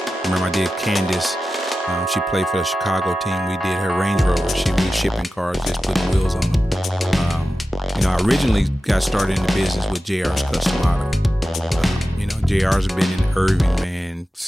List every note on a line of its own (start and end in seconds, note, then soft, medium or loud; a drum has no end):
0.07 0.35 C#2 loud
0.07 0.50 E4 medium
0.07 0.50 F#4 medium
0.07 0.50 G#4 medium
0.07 0.50 C#5 loud
0.07 kick loud
0.07 snare loud
0.24 snare medium
0.24 closed hi-hat medium
0.36 snare medium
0.54 0.64 E4 medium
0.54 0.64 F#4 medium
0.54 0.64 G#4 medium
0.54 0.64 C#5 loud
0.54 snare medium
0.54 closed hi-hat medium
0.66 0.81 E1 loud
0.66 1.09 E4 loud
0.66 1.09 F#4 medium
0.66 1.09 G#4 medium
0.66 1.09 C#5 loud
0.66 kick loud
0.66 snare medium
0.83 1.10 E2 loud
0.83 snare medium
0.83 closed hi-hat soft
0.95 snare loud
0.95 shaker medium
1.13 1.52 E2 loud
1.13 1.23 E4 medium
1.13 1.23 F#4 medium
1.13 1.23 G#4 medium
1.13 1.23 C#5 loud
1.13 snare medium
1.13 closed hi-hat medium
1.25 1.67 E4 loud
1.25 1.67 F#4 medium
1.25 1.67 G#4 medium
1.25 1.68 C#5 loud
1.25 kick loud
1.25 snare loud
1.42 snare soft
1.45 snare soft
1.48 snare soft
1.51 snare medium
1.54 1.82 E1 loud
1.54 snare loud
1.59 snare medium
1.63 snare medium
1.67 snare medium
1.72 1.82 E4 loud
1.72 1.82 F#4 medium
1.72 1.82 G#4 medium
1.72 1.82 C#5 loud
1.72 snare medium
1.72 closed hi-hat medium
1.84 2.11 E4 medium
1.84 2.11 F#4 medium
1.84 2.11 G#4 medium
1.84 2.11 C#5 loud
2.13 2.41 E4 loud
2.13 2.41 F#4 medium
2.13 2.41 G#4 medium
2.13 2.41 C#5 loud
2.43 2.70 E4 loud
2.43 2.70 F#4 medium
2.43 2.70 G#4 medium
2.43 2.70 C#5 loud
2.72 3.00 E4 loud
2.72 3.00 F#4 medium
2.72 3.00 G#4 medium
2.72 3.00 C#5 loud
3.02 3.29 E4 loud
3.02 3.29 F#4 medium
3.02 3.29 G#4 medium
3.02 3.29 C#5 loud
3.31 3.58 E4 loud
3.31 3.58 F#4 medium
3.31 3.58 G#4 medium
3.31 3.58 C#5 loud
3.61 3.88 E4 loud
3.61 3.88 F#4 medium
3.61 3.88 G#4 medium
3.61 3.88 C#5 loud
3.90 4.17 E4 loud
3.90 4.17 F#4 medium
3.90 4.17 G#4 medium
3.90 4.17 C#5 loud
4.19 4.63 F#1 loud
4.19 4.62 E4 medium
4.19 4.62 F#4 medium
4.19 4.62 A4 medium
4.19 4.62 C#5 loud
4.19 kick loud
4.37 snare soft
4.37 closed hi-hat medium
4.49 shaker medium
4.66 5.22 A1 medium
4.66 4.85 E4 medium
4.66 4.85 F#4 medium
4.66 4.85 A4 medium
4.66 4.85 C#5 loud
4.66 kick medium
4.66 closed hi-hat medium
4.78 snare loud
4.95 closed hi-hat medium
5.25 closed hi-hat medium
5.54 5.81 E1 loud
5.54 snare soft
5.54 closed hi-hat soft
5.66 snare medium
5.66 shaker medium
5.83 5.94 F#1 medium
5.83 closed hi-hat medium
5.95 6.10 F#1 loud
5.95 6.18 E4 loud
5.95 6.18 F#4 medium
5.95 6.18 A4 medium
5.95 6.18 C#5 loud
5.95 snare loud
6.13 6.39 E1 loud
6.13 kick loud
6.25 6.40 E4 loud
6.25 6.40 F#4 medium
6.25 6.40 A4 medium
6.25 6.40 C#5 loud
6.42 6.69 A1 loud
6.42 closed hi-hat medium
6.54 6.77 E4 medium
6.54 6.76 F#4 medium
6.54 6.76 A4 medium
6.54 6.76 C#5 medium
6.54 kick loud
6.72 7.11 F#2 loud
6.72 snare soft
6.72 closed hi-hat medium
6.84 shaker medium
7.01 7.20 E4 medium
7.01 7.20 F#4 medium
7.01 7.20 A4 medium
7.01 7.20 C#5 medium
7.01 closed hi-hat medium
7.13 7.70 F#1 medium
7.13 snare loud
7.30 closed hi-hat medium
7.60 closed hi-hat medium
7.72 8.29 F#1 loud
7.89 closed hi-hat soft
7.95 snare medium
8.01 kick loud
8.01 shaker medium
8.19 closed hi-hat medium
8.31 8.45 F#1 loud
8.31 snare loud
8.48 8.58 A1 loud
8.48 kick medium
8.60 8.75 C#2 loud
8.90 9.34 E1 loud
8.90 9.32 F#4 loud
8.90 9.32 G#4 medium
8.90 9.32 B4 medium
8.90 9.32 C#5 loud
8.90 kick loud
9.07 snare soft
9.07 closed hi-hat medium
9.19 shaker medium
9.36 9.92 G#1 loud
9.36 9.55 F#4 medium
9.36 9.55 G#4 medium
9.36 9.55 B4 medium
9.36 9.55 C#5 loud
9.36 kick medium
9.36 closed hi-hat medium
9.48 snare loud
9.66 closed hi-hat medium
9.95 closed hi-hat medium
10.25 10.51 C#2 loud
10.25 snare soft
10.25 closed hi-hat soft
10.37 snare medium
10.37 shaker medium
10.54 10.64 E1 loud
10.54 closed hi-hat medium
10.66 10.81 E1 loud
10.66 10.88 F#4 loud
10.66 10.88 G#4 medium
10.66 10.88 B4 medium
10.66 10.88 C#5 loud
10.66 snare loud
10.83 11.10 C#2 medium
10.83 kick loud
10.96 11.11 F#4 loud
10.96 11.11 G#4 medium
10.96 11.11 B4 medium
10.96 11.11 C#5 loud
11.13 11.40 G#1 loud
11.13 closed hi-hat medium
11.25 11.47 F#4 medium
11.25 11.47 G#4 medium
11.25 11.47 B4 medium
11.25 11.47 C#5 medium
11.25 kick loud
11.42 11.82 E2 loud
11.42 snare soft
11.42 closed hi-hat medium
11.54 shaker medium
11.72 11.91 F#4 medium
11.72 11.91 G#4 medium
11.72 11.91 B4 medium
11.72 11.91 C#5 medium
11.72 kick medium
11.72 closed hi-hat medium
11.84 12.24 E1 loud
11.84 snare loud
12.01 closed hi-hat medium
12.24 12.41 D#1 loud
12.30 closed hi-hat medium
12.43 12.87 E1 medium
12.60 closed hi-hat soft
12.72 kick loud
12.72 snare medium
12.72 shaker medium
12.89 13.00 F#4 medium
12.89 13.00 G#4 medium
12.89 13.00 B4 medium
12.89 13.00 C#5 loud
12.89 closed hi-hat medium
13.01 snare loud
13.18 13.45 G#1 loud
13.18 13.29 F#4 medium
13.18 13.29 G#4 medium
13.18 13.29 B4 medium
13.18 13.29 C#5 medium
13.18 kick medium
13.48 13.58 G#1 medium
13.48 closed hi-hat medium
13.60 13.84 F#1 loud
13.60 13.84 E4 medium
13.60 13.84 F#4 medium
13.60 13.84 A4 medium
13.60 13.84 C#5 loud
13.60 kick loud
13.78 snare soft
13.78 closed hi-hat medium